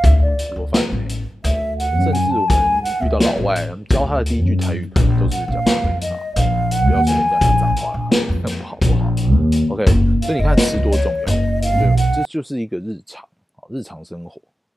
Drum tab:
HH |xxxxxxx|xxxxxxx|xxxxxxx|xxxxxxx|
SD |--o----|--o----|--o---o|--oo---|
BD |o------|o---o--|o------|o---o--|

HH |xxxxxxx|
SD |--oo---|
BD |o------|